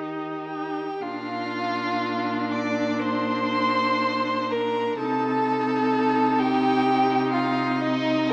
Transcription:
Already playing: cello D#3, viola D#4, violin G4 D#5
0.49 violin G4 G5
1.01 cello A#2, viola D4, violin F4 F5
2.52 violin D5 D6
3.02 violin C5 C6
4.51 violin A#4 A#5
4.98 cello C3, viola D#4, violin A4 A5
6.39 violin G4 G5
7.33 violin F4 F5
7.82 violin D#4 D#5
8.28 violin A#5

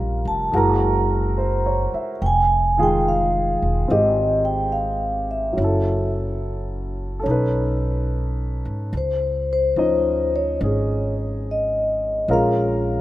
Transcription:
Already playing: upright bass A#1, upright piano G3 C#4 F4 A#4, vibraphone F5
0.25 upright bass F1, vibraphone A5
0.51 upright bass F#1, upright piano G#3 E4 F#4
0.56 upright piano A#4, vibraphone A#5
1.38 upright piano C5
1.66 upright piano C#5
1.94 upright piano E5, muted upright bass stroke
2.22 upright bass F1, vibraphone G5
2.26 vibraphone G#5
2.78 upright piano D#3 G#3 F4 G#4
2.83 vibraphone G5
3.08 vibraphone F5
3.62 upright bass E1
3.88 upright bass G#1, upright piano C4 G4, vibraphone D#5
4.45 vibraphone G5
4.72 vibraphone F5
5.31 vibraphone E5
5.53 upright piano F#3 C#4
5.58 upright bass F#1, upright piano E4
5.64 upright piano A4
7.20 upright piano C#4 A4
7.26 upright bass B1, upright piano D#4
7.31 upright piano B4
8.65 upright bass G#2
8.93 upright bass C#2
8.97 vibraphone C5
9.53 vibraphone C5
9.76 upright bass D2, upright piano F3 C#4 D#4 D#5
10.36 vibraphone C#5
10.61 upright bass G#1, upright piano C#4 G#4
11.51 vibraphone D#5
12.28 upright bass A#1, upright piano G#3 C#4 F4 A#4
12.33 vibraphone F5

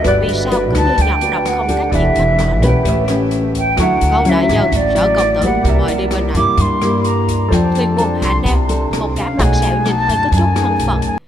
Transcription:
0.02 upright bass G1, nylon-string guitar G3 D4 F#4 B4, grand piano A4 B4, kick, cross-stick, closed hi-hat
0.06 flute D5, grand piano D5 F#6
0.28 upright bass G1, closed hi-hat
0.51 nylon-string guitar D4 F#4 B4, closed hi-hat
0.75 upright bass D2, flute A5, kick, cross-stick, closed hi-hat
0.98 upright bass D2, nylon-string guitar D3, flute G5, kick, closed hi-hat
1.21 nylon-string guitar D4 F#4 B4, closed hi-hat
1.46 flute F#5, cross-stick, closed hi-hat
1.69 nylon-string guitar D4 G4 A4, kick, closed hi-hat
1.89 upright bass E1, nylon-string guitar E3, grand piano G4 A4 D5, kick, closed hi-hat
1.95 flute E5, grand piano F#5
2.15 upright bass E1, closed hi-hat
2.39 cross-stick, closed hi-hat
2.62 upright bass B1, nylon-string guitar C#4 G4 B4, flute G5, kick, closed hi-hat
2.83 upright bass A1, nylon-string guitar A3, grand piano G4 B4, kick, closed hi-hat
2.87 grand piano C#5 E5
3.08 nylon-string guitar C#4 G4 B4, cross-stick, closed hi-hat
3.31 closed hi-hat
3.55 flute G5, kick, closed hi-hat
3.76 upright bass D2, nylon-string guitar D3 F#3 C#4, grand piano F#4 A4 C#6, kick, cross-stick, closed hi-hat
3.80 nylon-string guitar E4, grand piano E5, flute F#5
4.01 upright bass D2, closed hi-hat
4.25 nylon-string guitar F#3 C#4 E4, flute E5, closed hi-hat
4.48 upright bass A1, kick, cross-stick, closed hi-hat
4.72 upright bass A1, nylon-string guitar A2, kick, closed hi-hat
4.76 flute D5
4.95 nylon-string guitar F#3 E4, closed hi-hat
5.18 cross-stick, closed hi-hat
5.41 nylon-string guitar G3 A#3 E4, flute F#5, kick, closed hi-hat
5.63 upright bass C2, nylon-string guitar C3, grand piano G4 A#4, kick, closed hi-hat
5.67 grand piano D5 E5
5.88 upright bass C2, closed hi-hat
6.11 cross-stick, closed hi-hat
6.34 upright bass G2, nylon-string guitar G3 A#3 E4, flute D6, kick, closed hi-hat
6.58 upright bass G2, nylon-string guitar G2, flute C6, kick, closed hi-hat
6.82 nylon-string guitar G3 A#3 E4, cross-stick, closed hi-hat
7.05 flute A#5, closed hi-hat
7.28 kick, closed hi-hat
7.49 upright bass F2, nylon-string guitar F3 C4 D4 A4, grand piano A4 C5 D5, kick, cross-stick, closed hi-hat
7.54 grand piano G5, flute A5
7.75 closed hi-hat
7.98 nylon-string guitar C4 D4 A4, closed hi-hat
8.22 upright bass C2, flute C6, kick, cross-stick, closed hi-hat
8.45 upright bass C2, nylon-string guitar C3, kick, closed hi-hat
8.69 nylon-string guitar C4 D4 A4, closed hi-hat
8.91 upright bass C2, cross-stick, closed hi-hat
9.15 flute F5, kick, closed hi-hat
9.37 upright bass B1, nylon-string guitar B2 A3 D#4 G#4, grand piano C#5 D#5 F#5, kick, closed hi-hat
9.42 flute G#5
9.62 closed hi-hat
9.86 nylon-string guitar A3 D#4, cross-stick, closed hi-hat
9.90 flute A5
10.09 upright bass F#2, kick, closed hi-hat
10.31 nylon-string guitar F#2, upright bass F#2, kick, closed hi-hat
10.36 flute G#5
10.55 nylon-string guitar A3 D#4 G#4, cross-stick, closed hi-hat
10.79 upright bass B1, closed hi-hat
11.02 kick, closed hi-hat
11.06 flute G#5

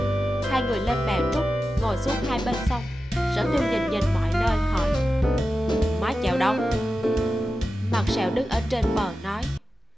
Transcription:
Already playing: upright bass G1, saxophone section C4 G4 B4 D5
0.42 saxophone section G3 E4 B4 C5, cross-stick, closed hi-hat
0.73 open hi-hat
0.87 upright bass C2, saxophone section C4 G4 B4 E5, kick, open hi-hat
1.17 grand piano G3 C4 D4 E4 B4
1.32 upright bass B1, saxophone section C4 G4 B4 D5, closed hi-hat
1.62 open hi-hat
1.77 upright bass G1, saxophone section G3 E4 B4 C5, kick, open hi-hat
2.06 trumpet section E4 B4 C5 G5, snare
2.22 grand piano G3 C4 D4 E4 B4, snare
2.37 snare
2.52 trumpet section E4 B4 C5 G5, snare
2.67 upright bass C2, kick, crash
3.11 upright bass B1, kick, hi-hat pedal, ride
3.16 tenor saxophone F4
3.41 grand piano G3 C4 D4 E4 B4
3.45 tenor saxophone D#4
3.57 upright bass A1, tenor saxophone E4, kick, ride
3.88 tenor saxophone D4
4.01 upright bass G1, kick, hi-hat pedal, ride
4.06 tenor saxophone E4
4.32 tenor saxophone F4, ride
4.47 upright bass F1, tenor saxophone D#4, kick, ride
4.77 tenor saxophone D4, snare, ride
4.92 upright bass C2, tenor saxophone C4, kick, snare, hi-hat pedal
5.22 grand piano G3 C4 D4 D#4 A4, tenor saxophone B3, kick
5.37 upright bass D2, tenor saxophone A3, kick, ride
5.68 grand piano G3 C4 D4 D#4 A4, snare
5.82 upright bass D#2, kick, hi-hat pedal, ride
6.12 tenor saxophone B3, ride
6.26 upright bass A#2, kick, ride
6.31 tenor saxophone C4
6.57 grand piano A#3 C4 D4 F4 A4, tenor saxophone A#3
6.71 upright bass A2, kick, hi-hat pedal, ride
6.75 tenor saxophone A3
7.01 grand piano A#2 C4 D4 F4 A4, tenor saxophone A3, muted upright bass stroke
7.17 upright bass F2, kick, ride
7.47 muted upright bass stroke
7.61 upright bass G2, kick, hi-hat pedal, ride
7.92 snare
8.07 upright bass A2, grand piano A#3 C#4 E4 G4 A4, kick, ride
8.36 muted upright bass stroke
8.52 upright bass D2, kick, snare, hi-hat pedal, ride
8.82 grand piano A#3 C#4 E4 G4 A4, kick, ride
8.97 upright bass E2, kick, ride
9.42 upright bass C#2, kick, hi-hat pedal, ride

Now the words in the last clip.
Hai người lên bè trúc, ngồi xuống hai bên sông. Sở tiêu nhìn nhìn mọi nơi, hỏi. Má chèo đâu? Mặt sẹo đứng ở trên bờ nói.